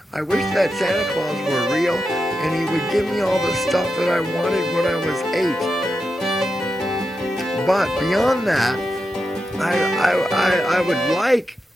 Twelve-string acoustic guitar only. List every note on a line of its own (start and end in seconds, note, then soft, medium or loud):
0.30 0.52 G2 medium
0.30 0.52 D3 medium
0.30 0.52 G3 medium
0.30 0.51 B3 medium
0.30 0.51 D4 medium
0.30 0.50 G4 medium
0.51 0.69 G3 soft
0.51 0.70 B3 soft
0.51 0.70 D4 soft
0.51 0.71 G4 soft
0.70 0.88 G3 soft
0.70 0.88 B3 soft
0.70 0.88 D4 soft
0.70 0.87 G4 soft
0.88 1.11 G2 soft
0.88 1.11 D3 medium
0.88 1.08 G3 soft
0.88 1.09 B3 medium
0.88 1.10 D4 medium
0.88 1.10 G4 soft
1.10 1.29 G3 medium
1.10 1.30 B3 medium
1.10 1.29 D4 medium
1.10 1.27 G4 medium
1.29 1.48 G3 soft
1.29 1.50 B3 soft
1.29 1.49 D4 soft
1.29 1.48 G4 medium
1.49 1.70 F3 medium
1.49 1.71 C4 medium
1.49 1.71 F4 medium
1.49 1.70 G4 medium
1.72 1.90 C4 soft
1.72 1.90 F4 soft
1.72 1.90 G4 soft
1.90 2.09 F3 soft
1.90 2.09 C4 soft
1.90 2.09 F4 soft
1.90 2.08 G4 medium
2.09 2.29 F3 soft
2.09 2.30 C4 medium
2.09 2.30 F4 medium
2.09 2.30 G4 medium
2.30 2.49 F3 medium
2.30 2.49 C4 medium
2.30 2.49 F4 medium
2.30 2.48 G4 medium
2.49 2.66 C4 soft
2.49 2.67 F4 soft
2.49 2.66 G4 medium
2.67 2.88 E3 medium
2.67 2.88 G3 medium
2.67 2.88 C4 medium
2.67 2.87 D4 medium
2.67 2.86 G4 medium
2.87 3.06 C4 soft
2.87 3.07 D4 soft
2.87 3.06 G4 soft
3.06 3.26 G3 soft
3.06 3.24 C4 medium
3.06 3.25 D4 soft
3.06 3.24 G4 medium
3.26 3.47 E3 soft
3.26 3.45 G3 soft
3.26 3.45 C4 medium
3.26 3.46 D4 medium
3.26 3.47 G4 medium
3.46 3.65 G3 medium
3.46 3.65 C4 soft
3.46 3.65 D4 medium
3.46 3.64 G4 medium
3.65 3.83 C4 soft
3.65 3.84 D4 soft
3.65 3.84 G4 soft
3.84 4.05 F3 medium
3.84 4.05 C4 medium
3.84 4.04 D4 medium
3.84 4.03 A4 medium
4.04 4.24 C4 soft
4.04 4.24 D4 soft
4.04 4.24 A4 soft
4.24 4.43 F3 medium
4.24 4.43 C4 medium
4.24 4.43 D4 soft
4.24 4.42 A4 medium
4.44 4.63 F3 soft
4.44 4.64 C4 soft
4.44 4.64 D4 medium
4.44 4.64 A4 medium
4.64 4.83 F3 soft
4.64 4.84 C4 soft
4.64 4.84 D4 medium
4.64 4.82 A4 medium
4.83 5.01 C4 soft
4.83 5.03 D4 soft
4.83 5.02 A4 soft
5.02 5.23 F3 medium
5.02 5.23 C4 medium
5.02 5.23 F4 medium
5.02 5.22 A4 medium
5.23 5.42 C4 soft
5.23 5.43 F4 soft
5.23 5.42 A4 soft
5.42 5.61 F3 medium
5.42 5.60 C4 soft
5.42 5.60 F4 medium
5.42 5.59 A4 medium
5.60 5.81 F3 soft
5.60 5.82 C4 medium
5.60 5.82 F4 medium
5.60 5.81 A4 medium
5.82 6.01 F3 soft
5.82 6.01 C4 medium
5.82 6.00 F4 medium
5.82 5.99 A4 medium
6.00 6.20 C4 soft
6.00 6.20 F4 medium
6.00 6.19 A4 soft
6.20 6.41 G2 medium
6.20 6.41 D3 medium
6.20 6.41 G3 medium
6.20 6.41 C4 medium
6.20 6.40 D4 medium
6.20 6.41 G4 medium
6.42 6.59 G3 soft
6.42 6.60 C4 soft
6.42 6.60 D4 soft
6.42 6.60 G4 soft
6.60 6.79 G3 soft
6.60 6.79 C4 medium
6.60 6.79 D4 soft
6.60 6.79 G4 soft
6.80 7.01 G2 soft
6.80 7.01 D3 soft
6.80 6.98 G3 medium
6.80 6.98 C4 medium
6.80 6.99 D4 soft
6.80 7.00 G4 medium
6.99 7.18 G3 medium
6.99 7.18 C4 medium
6.99 7.17 D4 medium
6.99 7.16 G4 medium
7.17 7.36 G3 soft
7.17 7.36 C4 soft
7.17 7.37 D4 soft
7.17 7.37 G4 medium
7.37 7.58 F3 medium
7.37 7.58 C4 medium
7.37 7.58 F4 medium
7.37 7.57 A4 medium
7.58 7.77 C4 soft
7.58 7.77 F4 soft
7.58 7.77 A4 soft
7.77 7.96 F3 soft
7.77 7.97 C4 soft
7.77 7.96 F4 medium
7.77 7.95 A4 medium
7.97 8.17 F3 soft
7.97 8.18 C4 medium
7.97 8.17 F4 soft
7.97 8.17 A4 medium
8.18 8.36 F3 medium
8.18 8.37 C4 soft
8.18 8.37 F4 soft
8.18 8.35 A4 medium
8.37 8.56 C4 soft
8.37 8.56 F4 soft
8.37 8.55 A4 medium
8.55 8.76 G2 medium
8.55 8.76 D3 medium
8.55 8.76 G3 medium
8.55 8.76 B3 medium
8.55 8.77 D4 medium
8.55 8.76 G4 medium
8.77 8.94 G3 soft
8.77 8.95 B3 soft
8.77 8.96 D4 soft
8.77 8.95 G4 soft
8.95 9.13 G3 soft
8.95 9.14 B3 soft
8.95 9.14 D4 soft
8.95 9.13 G4 soft
9.14 9.35 G2 medium
9.14 9.35 D3 medium
9.14 9.34 G3 medium
9.14 9.35 B3 medium
9.14 9.35 D4 medium
9.14 9.35 G4 medium
9.35 9.53 G3 medium
9.35 9.53 B3 medium
9.35 9.52 D4 medium
9.35 9.51 G4 medium
9.53 9.71 G3 soft
9.53 9.72 B3 soft
9.53 9.72 D4 medium
9.53 9.72 G4 medium
9.72 9.93 G2 medium
9.72 9.93 D3 medium
9.72 9.93 G3 medium
9.72 9.93 B3 medium
9.72 9.92 D4 medium
9.72 9.92 G4 medium
9.93 10.11 G3 soft
9.93 10.12 B3 soft
9.93 10.12 D4 soft
9.93 10.12 G4 soft
10.13 10.30 G3 soft
10.13 10.30 B3 soft
10.13 10.29 D4 soft
10.13 10.29 G4 soft
10.30 10.52 G2 medium
10.30 10.52 D3 medium
10.30 10.50 G3 medium
10.30 10.51 B3 medium
10.30 10.51 D4 medium
10.30 10.51 G4 medium
10.51 10.70 G3 medium
10.51 10.71 B3 medium
10.51 10.70 D4 soft
10.51 10.70 G4 medium
10.71 10.88 G3 soft
10.71 10.89 B3 soft
10.71 10.89 D4 medium
10.71 10.89 G4 medium
10.89 11.10 F3 medium
10.89 11.10 C4 medium
10.89 11.10 F4 medium
10.89 11.09 G4 medium
11.10 11.21 C4 soft
11.10 11.21 F4 soft
11.10 11.21 G4 soft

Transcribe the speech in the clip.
I wish that Santa Claus were real and he would give me all the stuff that I wanted when I was eight. But beyond that, I I I, I would like.